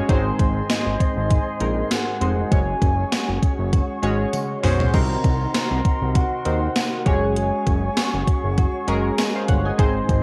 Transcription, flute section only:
0.00 4.67 G#4 medium
0.09 2.20 C5 medium
0.09 2.22 D#5 medium
0.09 2.23 C6 medium
2.52 4.92 C#5 medium
2.52 9.49 F#5 medium
2.52 4.92 C#6 medium
4.94 7.04 A#4 medium
4.94 7.04 D#5 medium
4.94 7.04 C6 medium
7.06 10.23 G#4 medium
7.06 9.55 C#5 medium
7.06 9.54 C#6 medium
9.79 10.23 C5 medium
9.79 10.23 D#5 medium
9.79 10.23 C6 medium

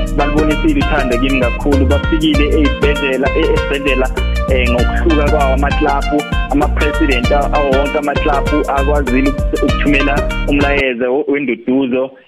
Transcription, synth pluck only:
0.20 0.35 D5 medium
0.38 0.49 D#5 medium
0.81 0.96 F5 medium
0.99 1.10 D#5 medium
1.12 1.57 D#5 medium
1.73 2.19 C5 medium
2.34 2.49 D5 loud
2.65 2.80 C5 medium
2.83 2.94 D5 medium
3.26 3.41 C5 medium
3.44 3.55 A#4 medium
3.57 4.02 C5 loud
4.36 4.47 D5 medium
4.67 4.77 D5 medium
4.79 4.94 F5 medium
5.10 5.25 D5 medium
5.28 5.39 F5 medium
5.71 5.86 G5 medium
5.89 6.00 F5 medium
6.02 6.47 F5 medium
6.81 6.92 D5 medium
7.12 7.22 F5 medium
7.25 7.39 D5 loud
7.55 7.70 C5 medium
7.73 7.84 D5 medium
8.17 8.31 C5 medium
8.34 8.45 A#4 medium
8.47 8.92 C5 loud
9.26 9.37 D5 medium
9.56 9.67 D5 medium
9.69 9.84 D#5 loud
10.00 10.15 D5 medium
10.18 10.28 D#5 medium
10.61 10.76 F5 medium

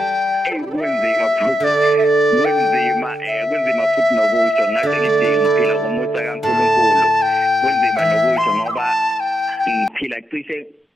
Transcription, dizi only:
0.00 0.50 G5 medium
0.51 0.53 A4 soft
0.51 0.57 C5 soft
0.58 0.61 D4 soft
0.58 0.66 E4 soft
0.66 0.70 G4 soft
0.66 0.73 A4 soft
0.74 0.76 C5 soft
0.74 0.82 D5 soft
0.80 1.65 E5 medium
1.64 1.97 D5 medium
1.98 2.06 E5 soft
2.04 2.47 D5 medium
2.45 2.99 G5 medium
3.27 4.88 E5 medium
4.87 6.05 D5 medium
6.43 7.23 A5 medium
7.22 7.98 G5 medium
7.96 8.39 E5 medium
8.37 8.65 C6 medium
8.65 8.68 G5 soft
8.65 8.71 E6 soft
8.72 8.79 C6 soft
8.72 8.74 D6 soft
8.77 9.11 A5 medium
9.11 9.21 A5 medium
9.20 9.58 G5 medium
9.59 9.88 G5 medium

